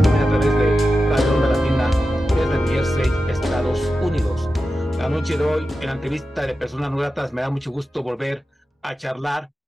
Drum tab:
HH |x-x-x-x-x-x-|x-x-x-x-x-x-|x-x-x-x-x-x-|x-x-x-------|
SD |------o-----|------o-o---|------o-----|------oo---o|
T2 |------------|------------|------------|---------o--|
FT |------------|------------|------------|----------o-|
BD |o---------o-|o---o-----o-|o---------o-|o---o-------|